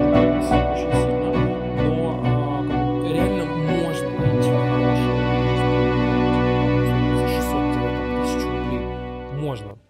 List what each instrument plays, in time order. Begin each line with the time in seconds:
Already playing: grand piano B1 B3 D4 D5, harp B2 F#3 B3 D4 B4
0.01 harp F#4
0.13 double bass section B1, cello section B2, viola section D4, violin section F#4 B4, grand piano B4 E5
0.26 harp B4
0.51 double bass section B1, cello section B2, viola section D4, violin section F#4 B4, harp F#4, grand piano D5 F#5
0.78 harp D4
0.91 double bass section B1, cello section B2, viola section D4, violin section F#4 B4, grand piano B4
1.07 harp B3
1.33 double bass section B1, grand piano B1 B4, cello section B2, harp B2, viola section D4, violin section F#4 B4
1.64 harp F#3
1.77 double bass section B1, cello section B2, grand piano B3, viola section D4, violin section F#4 B4
1.95 harp B3
2.24 double bass section B1, cello section B2, harp D4, grand piano D4, viola section D4, violin section F#4
2.55 harp F#4
2.70 double bass section B1, cello section B2, viola section D4, violin section F#4, grand piano B4
2.87 harp B4
3.18 double bass section B1, cello section B2, viola section D4, violin section F#4 B4, harp F#4, grand piano D5
3.52 harp D4
3.67 double bass section B1, cello section B2, viola section D4, violin section F#4 C#5, grand piano B4
3.84 harp B3
4.16 double bass section B1, grand piano B1 B4, harp B2, cello section B2, viola section D4, violin section F#4 B4
4.24 grand piano B2, harp B3
4.31 grand piano B3, harp D4
4.38 grand piano D4, harp F#4
4.45 grand piano F#4, harp D5
4.54 grand piano D5